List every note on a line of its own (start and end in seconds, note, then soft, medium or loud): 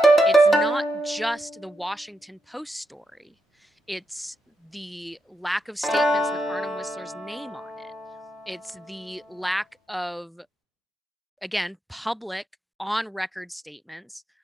0.04 0.16 D5 medium
0.18 0.32 E5 medium
0.34 0.50 D5 medium
0.53 2.69 D4 medium
5.83 9.51 D3 soft
5.88 9.56 A3 soft
5.94 5.97 D4 soft
5.94 9.61 D4 soft